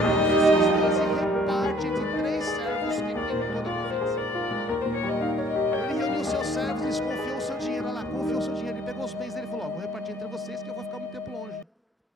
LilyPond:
<<
  \new Staff \with { instrumentName = "Violin" } { \time 3/4 \key ees \major \tempo 4 = 114 ees''2 r4 | r2. | r2. | r2. |
r2. | r2. | r2. | }
  \new Staff \with { instrumentName = "Violin" } { \time 3/4 \key ees \major ees''2 r4 | aes'16 bes'16 ces''16 d''16 ees''8 d''8 f''8 ees''8 | d''16 c''16 d''16 ees''16 d''8 c''8 d''4 | bes'16 c''16 des''16 ees''16 f''8 ees''8 g''8 f''8 |
ees''16 d''16 ees''16 f''16 ees''8 d''8 ees''4 | ees''2.~ | ees''2. | }
  \new Staff \with { instrumentName = "Cello" } { \time 3/4 \key ees \major ees'2 r4 | ces''4 aes'2 | bes'4 bes'2~ | bes'2. |
aes'4 ces''4 aes'8 r8 | g2.~ | g2. | }
  \new Staff \with { instrumentName = "Viola" } { \time 3/4 \key ees \major g'2~ g'8 r8 | r2. | r2. | r2. |
r2. | r2. | r2. | }
  \new Staff \with { instrumentName = "Grand piano" } { \time 3/4 \key ees \major ees,16 g16 g'16 g16 f16 g16 bes'16 c''16 bes'16 g16 bes'16 g16 | \tuplet 3/2 { ees,8 ees8 aes8 ees'8 ces''8 aes'8 ces''8 ees'8 aes8 } | \tuplet 3/2 { ees,8 bes,8 aes8 f'8 bes'8 aes'8 bes'8 f'8 aes8 } | \tuplet 3/2 { ees,8 bes,8 g8 ees'8 des''8 g'8 des''8 ees'8 g8 } |
\tuplet 3/2 { ees,8 ees8 aes8 ees'8 ces''8 aes'8 ces''8 ees'8 aes8 } | <ees, ees g ees' bes' ees''>2.~ | <ees, ees g ees' bes' ees''>2. | }
>>